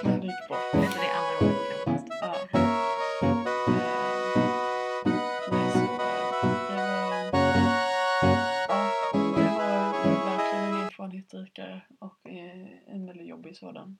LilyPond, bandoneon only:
\new Staff \with { instrumentName = "Bandoneon" } { \time 4/4 \key b \major \tempo 4 = 132 << { r8 fis''16 e''16 dis''8. fis''16 gis''8. r4 r16 | r8 e''16 dis''16 cis''8 e''4 dis''8 cis''8 dis''8~ | dis''2. fis''8. e''16 | dis''8 fis''8 dis''8. e''4 fis''8. gis''8 |
ais''2. e''8. dis''16 | cis''8 e''8 b'8. cis''4 dis''8. e''8 | } \\ { r4 <fis' b'>4 <b' cis''>2 | r4. <ais' cis''>2 <fis' b'>8~ | <fis' b'>2. <b' dis''>4 | <fis' b'>4 <fis' b'>8. b'4 <b' dis''>4~ <b' dis''>16 |
<cis'' fis''>2. <ais' cis''>4 | <e' gis'>4 <e' gis'>8. <e' gis'>4 gis'4~ gis'16 | } >> }